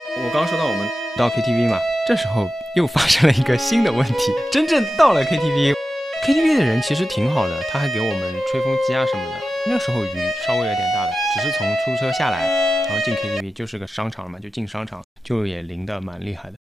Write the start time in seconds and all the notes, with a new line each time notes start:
0.07 E4 D#5
1.18 E5
3.35 C#4 G#4
4.12 B4
4.37 C#5
4.62 D#5
5.11 E5
5.38 B4
5.65 C#5
6.13 E5
6.39 G#4 D#5
6.87 C#5
7.12 C5
7.36 C#5
7.61 D#5
8.10 C#5
8.35 C5
9.13 G#4
9.41 C#5
10.16 D#5
10.43 E5
10.64 F#5
11.14 G#5
11.38 D#5
11.62 E5
12.12 F#5
12.37 C#4 E5
12.87 D#5
13.11 C#5
13.36 D#5